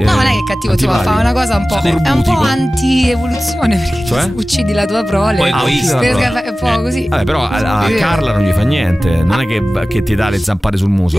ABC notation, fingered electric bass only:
X:1
M:5/8
L:1/16
Q:1/4=100
K:Ebmix
V:1 name="Fingered electric bass" clef=bass
B,,,4 B,,,3 D,,3 | E,,4 E,,2 z E,3 | E,,4 E,,3 B,,,3 | E,,2 z2 E,,2 z C,3 |
B,,,2 z2 E,,3 E,,3 | A,,,2 z2 A,,,2 z F,,3 | B,,,2 z2 B,,,3 D,,3 |]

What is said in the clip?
No, eh, non è che è cattivo, insomma, fa una cosa un po', è un po' anti-evoluzione perché Cioè? uccidi la tua prole. Poi Ah, la prole. è un po' così. Vabbè, però a, a Sì. Carla non gli fa niente. Non è che, che ti dà le zampate sul muso.